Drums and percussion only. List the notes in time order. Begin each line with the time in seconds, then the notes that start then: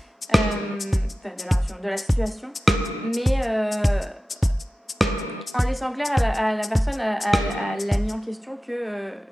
0.22 cabasa
0.34 kick, cross-stick, cabasa
0.51 cabasa
0.80 cabasa
0.93 kick, cabasa
1.10 cabasa
1.39 cabasa
1.51 kick, cabasa
1.68 cabasa
1.97 cabasa
2.09 kick, cabasa
2.26 cabasa
2.55 cabasa
2.68 kick, cross-stick, cabasa
2.85 cabasa
3.14 cabasa
3.26 kick, cabasa
3.43 cabasa
3.72 cabasa
3.84 kick, cabasa
4.02 cabasa
4.30 cabasa
4.43 kick, cabasa
4.60 cabasa
4.89 cabasa
5.01 kick, cross-stick, cabasa
5.18 cabasa
5.47 cabasa
5.59 kick, cabasa
5.76 cabasa
6.05 cabasa
6.17 kick, cabasa
6.34 cabasa
6.63 cabasa
6.75 kick, cabasa
6.92 cabasa
7.21 cabasa
7.33 kick, cross-stick, cabasa
7.51 cabasa
7.80 cabasa
7.92 kick, cabasa
8.09 cabasa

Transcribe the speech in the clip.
euh, enfin de la relation, de la situation, mais en laissant clair à la, à la personne, à, à- à l'ami en question, que